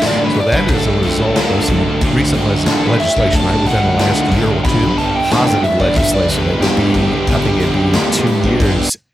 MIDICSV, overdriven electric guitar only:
0, 0, Header, 1, 3, 480
1, 0, Start_track
1, 0, Tempo, 660066
1, 1462, Time_signature, 4, 2, 24, 8
1, 6472, End_track
2, 0, Start_track
2, 0, Title_t, "Overdriven electric guitar"
2, 0, Program_c, 0, 29
2, 27, Note_on_c, 0, 50, 105
2, 38, Note_on_c, 0, 54, 99
2, 41, Note_on_c, 0, 57, 118
2, 45, Note_on_c, 0, 62, 122
2, 146, Note_off_c, 0, 62, 0
2, 149, Note_on_c, 0, 62, 81
2, 154, Note_off_c, 0, 57, 0
2, 157, Note_on_c, 0, 57, 77
2, 162, Note_off_c, 0, 54, 0
2, 165, Note_on_c, 0, 54, 68
2, 272, Note_off_c, 0, 54, 0
2, 273, Note_off_c, 0, 50, 0
2, 275, Note_off_c, 0, 57, 0
2, 279, Note_off_c, 0, 62, 0
2, 391, Note_on_c, 0, 62, 82
2, 396, Note_on_c, 0, 57, 68
2, 403, Note_on_c, 0, 54, 61
2, 748, Note_off_c, 0, 54, 0
2, 749, Note_on_c, 0, 50, 72
2, 755, Note_off_c, 0, 57, 0
2, 757, Note_on_c, 0, 54, 87
2, 763, Note_off_c, 0, 62, 0
2, 763, Note_on_c, 0, 57, 93
2, 766, Note_on_c, 0, 62, 95
2, 973, Note_off_c, 0, 50, 0
2, 978, Note_off_c, 0, 54, 0
2, 982, Note_on_c, 0, 50, 95
2, 986, Note_off_c, 0, 57, 0
2, 986, Note_on_c, 0, 54, 109
2, 995, Note_off_c, 0, 62, 0
2, 995, Note_on_c, 0, 57, 94
2, 998, Note_on_c, 0, 62, 105
2, 1104, Note_off_c, 0, 62, 0
2, 1106, Note_off_c, 0, 57, 0
2, 1107, Note_on_c, 0, 62, 76
2, 1112, Note_off_c, 0, 54, 0
2, 1115, Note_on_c, 0, 57, 68
2, 1121, Note_on_c, 0, 54, 64
2, 1220, Note_off_c, 0, 50, 0
2, 1226, Note_off_c, 0, 54, 0
2, 1229, Note_on_c, 0, 50, 79
2, 1234, Note_off_c, 0, 57, 0
2, 1234, Note_on_c, 0, 54, 77
2, 1243, Note_on_c, 0, 57, 84
2, 1246, Note_off_c, 0, 62, 0
2, 1249, Note_on_c, 0, 62, 80
2, 1349, Note_off_c, 0, 57, 0
2, 1350, Note_off_c, 0, 62, 0
2, 1353, Note_on_c, 0, 62, 70
2, 1358, Note_on_c, 0, 57, 62
2, 1360, Note_off_c, 0, 54, 0
2, 1369, Note_on_c, 0, 54, 55
2, 1456, Note_off_c, 0, 50, 0
2, 1465, Note_on_c, 0, 50, 88
2, 1467, Note_off_c, 0, 54, 0
2, 1473, Note_off_c, 0, 57, 0
2, 1475, Note_on_c, 0, 54, 98
2, 1481, Note_on_c, 0, 57, 106
2, 1483, Note_off_c, 0, 62, 0
2, 1486, Note_on_c, 0, 62, 105
2, 1698, Note_off_c, 0, 50, 0
2, 1706, Note_off_c, 0, 54, 0
2, 1707, Note_on_c, 0, 50, 84
2, 1710, Note_off_c, 0, 57, 0
2, 1714, Note_on_c, 0, 54, 81
2, 1718, Note_off_c, 0, 62, 0
2, 1719, Note_on_c, 0, 57, 87
2, 1721, Note_on_c, 0, 62, 87
2, 1945, Note_off_c, 0, 50, 0
2, 1949, Note_off_c, 0, 54, 0
2, 1954, Note_on_c, 0, 50, 101
2, 1957, Note_off_c, 0, 57, 0
2, 1958, Note_on_c, 0, 54, 89
2, 1966, Note_off_c, 0, 62, 0
2, 1966, Note_on_c, 0, 57, 105
2, 1969, Note_on_c, 0, 62, 107
2, 2074, Note_off_c, 0, 62, 0
2, 2075, Note_off_c, 0, 57, 0
2, 2077, Note_on_c, 0, 62, 82
2, 2083, Note_on_c, 0, 57, 78
2, 2086, Note_off_c, 0, 54, 0
2, 2095, Note_on_c, 0, 54, 62
2, 2191, Note_off_c, 0, 54, 0
2, 2193, Note_off_c, 0, 50, 0
2, 2198, Note_off_c, 0, 57, 0
2, 2200, Note_off_c, 0, 62, 0
2, 2309, Note_on_c, 0, 62, 83
2, 2319, Note_on_c, 0, 57, 69
2, 2324, Note_on_c, 0, 54, 65
2, 2674, Note_off_c, 0, 54, 0
2, 2678, Note_on_c, 0, 50, 85
2, 2681, Note_off_c, 0, 57, 0
2, 2683, Note_on_c, 0, 54, 94
2, 2688, Note_off_c, 0, 62, 0
2, 2689, Note_on_c, 0, 57, 96
2, 2691, Note_on_c, 0, 62, 84
2, 2889, Note_off_c, 0, 50, 0
2, 2894, Note_off_c, 0, 54, 0
2, 2898, Note_on_c, 0, 50, 94
2, 2903, Note_on_c, 0, 54, 114
2, 2904, Note_off_c, 0, 57, 0
2, 2911, Note_off_c, 0, 62, 0
2, 2913, Note_on_c, 0, 57, 103
2, 2914, Note_on_c, 0, 62, 108
2, 3015, Note_off_c, 0, 62, 0
2, 3017, Note_on_c, 0, 62, 74
2, 3020, Note_off_c, 0, 57, 0
2, 3029, Note_off_c, 0, 54, 0
2, 3029, Note_on_c, 0, 57, 77
2, 3038, Note_on_c, 0, 54, 66
2, 3128, Note_off_c, 0, 50, 0
2, 3132, Note_off_c, 0, 54, 0
2, 3137, Note_on_c, 0, 50, 65
2, 3138, Note_off_c, 0, 57, 0
2, 3141, Note_on_c, 0, 54, 78
2, 3144, Note_off_c, 0, 62, 0
2, 3147, Note_on_c, 0, 57, 75
2, 3147, Note_on_c, 0, 62, 86
2, 3246, Note_off_c, 0, 62, 0
2, 3249, Note_on_c, 0, 62, 70
2, 3250, Note_off_c, 0, 57, 0
2, 3259, Note_on_c, 0, 57, 63
2, 3261, Note_off_c, 0, 54, 0
2, 3269, Note_on_c, 0, 54, 57
2, 3365, Note_off_c, 0, 50, 0
2, 3367, Note_off_c, 0, 57, 0
2, 3372, Note_off_c, 0, 54, 0
2, 3383, Note_on_c, 0, 43, 106
2, 3387, Note_on_c, 0, 50, 106
2, 3391, Note_on_c, 0, 55, 118
2, 3392, Note_off_c, 0, 62, 0
2, 3394, Note_on_c, 0, 62, 95
2, 3395, Note_on_c, 0, 59, 105
2, 3617, Note_off_c, 0, 50, 0
2, 3626, Note_on_c, 0, 50, 82
2, 3628, Note_off_c, 0, 55, 0
2, 3631, Note_on_c, 0, 55, 81
2, 3636, Note_off_c, 0, 59, 0
2, 3639, Note_on_c, 0, 59, 79
2, 3640, Note_off_c, 0, 62, 0
2, 3643, Note_on_c, 0, 62, 86
2, 3853, Note_off_c, 0, 43, 0
2, 3856, Note_on_c, 0, 43, 91
2, 3857, Note_off_c, 0, 50, 0
2, 3866, Note_on_c, 0, 50, 109
2, 3867, Note_off_c, 0, 55, 0
2, 3867, Note_off_c, 0, 59, 0
2, 3870, Note_on_c, 0, 55, 98
2, 3870, Note_on_c, 0, 59, 116
2, 3871, Note_off_c, 0, 62, 0
2, 3874, Note_on_c, 0, 62, 110
2, 3978, Note_off_c, 0, 62, 0
2, 3981, Note_on_c, 0, 62, 80
2, 3987, Note_off_c, 0, 59, 0
2, 3990, Note_on_c, 0, 59, 71
2, 3993, Note_off_c, 0, 55, 0
2, 3996, Note_on_c, 0, 55, 62
2, 4093, Note_off_c, 0, 50, 0
2, 4099, Note_off_c, 0, 62, 0
2, 4100, Note_off_c, 0, 55, 0
2, 4106, Note_off_c, 0, 59, 0
2, 4213, Note_on_c, 0, 62, 85
2, 4224, Note_on_c, 0, 59, 73
2, 4227, Note_on_c, 0, 55, 63
2, 4564, Note_off_c, 0, 55, 0
2, 4566, Note_on_c, 0, 50, 79
2, 4569, Note_off_c, 0, 59, 0
2, 4572, Note_on_c, 0, 55, 96
2, 4577, Note_on_c, 0, 59, 86
2, 4581, Note_off_c, 0, 62, 0
2, 4584, Note_on_c, 0, 62, 101
2, 4804, Note_off_c, 0, 50, 0
2, 4812, Note_off_c, 0, 43, 0
2, 4812, Note_on_c, 0, 50, 107
2, 4814, Note_off_c, 0, 55, 0
2, 4815, Note_off_c, 0, 59, 0
2, 4815, Note_on_c, 0, 43, 101
2, 4822, Note_on_c, 0, 55, 101
2, 4824, Note_on_c, 0, 59, 99
2, 4825, Note_off_c, 0, 62, 0
2, 4828, Note_on_c, 0, 62, 97
2, 4925, Note_off_c, 0, 62, 0
2, 4928, Note_on_c, 0, 62, 76
2, 4933, Note_off_c, 0, 59, 0
2, 4940, Note_off_c, 0, 55, 0
2, 4941, Note_on_c, 0, 59, 60
2, 4949, Note_on_c, 0, 55, 64
2, 5045, Note_off_c, 0, 50, 0
2, 5050, Note_off_c, 0, 55, 0
2, 5054, Note_on_c, 0, 50, 77
2, 5058, Note_on_c, 0, 55, 77
2, 5059, Note_off_c, 0, 59, 0
2, 5066, Note_off_c, 0, 62, 0
2, 5067, Note_on_c, 0, 59, 79
2, 5069, Note_on_c, 0, 62, 89
2, 5169, Note_off_c, 0, 62, 0
2, 5177, Note_off_c, 0, 43, 0
2, 5177, Note_on_c, 0, 62, 75
2, 5181, Note_off_c, 0, 59, 0
2, 5184, Note_off_c, 0, 55, 0
2, 5189, Note_on_c, 0, 59, 70
2, 5192, Note_on_c, 0, 55, 61
2, 5288, Note_off_c, 0, 50, 0
2, 5290, Note_on_c, 0, 43, 96
2, 5294, Note_off_c, 0, 55, 0
2, 5294, Note_off_c, 0, 59, 0
2, 5297, Note_on_c, 0, 50, 105
2, 5300, Note_off_c, 0, 62, 0
2, 5303, Note_on_c, 0, 55, 109
2, 5303, Note_on_c, 0, 59, 101
2, 5309, Note_on_c, 0, 62, 113
2, 5526, Note_off_c, 0, 50, 0
2, 5534, Note_on_c, 0, 50, 74
2, 5536, Note_off_c, 0, 55, 0
2, 5539, Note_off_c, 0, 59, 0
2, 5544, Note_on_c, 0, 55, 77
2, 5546, Note_off_c, 0, 62, 0
2, 5548, Note_on_c, 0, 59, 82
2, 5554, Note_on_c, 0, 62, 98
2, 5770, Note_off_c, 0, 43, 0
2, 5775, Note_off_c, 0, 50, 0
2, 5778, Note_on_c, 0, 43, 104
2, 5781, Note_off_c, 0, 55, 0
2, 5783, Note_off_c, 0, 59, 0
2, 5783, Note_on_c, 0, 50, 105
2, 5785, Note_off_c, 0, 62, 0
2, 5789, Note_on_c, 0, 55, 104
2, 5791, Note_on_c, 0, 59, 110
2, 5793, Note_on_c, 0, 62, 97
2, 5889, Note_off_c, 0, 62, 0
2, 5898, Note_on_c, 0, 62, 67
2, 5899, Note_off_c, 0, 59, 0
2, 5908, Note_off_c, 0, 55, 0
2, 5908, Note_on_c, 0, 59, 70
2, 5917, Note_on_c, 0, 55, 61
2, 6008, Note_off_c, 0, 59, 0
2, 6009, Note_off_c, 0, 50, 0
2, 6009, Note_off_c, 0, 55, 0
2, 6014, Note_off_c, 0, 62, 0
2, 6138, Note_off_c, 0, 43, 0
2, 6142, Note_on_c, 0, 62, 83
2, 6149, Note_on_c, 0, 59, 70
2, 6162, Note_on_c, 0, 55, 64
2, 6472, Note_off_c, 0, 55, 0
2, 6472, Note_off_c, 0, 59, 0
2, 6472, Note_off_c, 0, 62, 0
2, 6472, End_track
3, 0, Start_track
3, 0, Title_t, "Muted overdriven electric guitar strokes"
3, 275, Note_on_c, 9, 29, 52
3, 347, Note_off_c, 9, 29, 0
3, 2200, Note_on_c, 9, 29, 55
3, 2272, Note_off_c, 9, 29, 0
3, 4102, Note_on_c, 9, 29, 50
3, 4174, Note_off_c, 9, 29, 0
3, 6017, Note_on_c, 9, 29, 55
3, 6090, Note_off_c, 9, 29, 0
3, 6472, End_track
0, 0, End_of_file